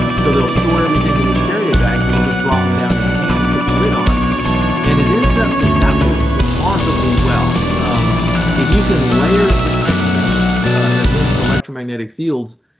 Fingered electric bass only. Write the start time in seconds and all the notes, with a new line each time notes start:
0.17 B1
0.55 B1
0.95 B1
1.74 B1
2.51 F#2
2.90 B1
3.29 B1
3.67 B1
4.07 B1
4.46 B1
4.86 B1
5.24 B1
5.62 D2
6.40 E1
6.80 E1
7.17 E1
7.57 E1
7.96 A#1
8.72 B1
9.12 B1
9.50 B1
9.89 F#2
10.28 B1
10.65 B2
11.04 B1
11.42 B1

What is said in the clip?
So they'll store everything in these Faraday bags, and they'll just drop them down in the can and put the lid on. And it ends up that that works remarkably well. Um, if you can layer protections uh, against electromagnetic fields,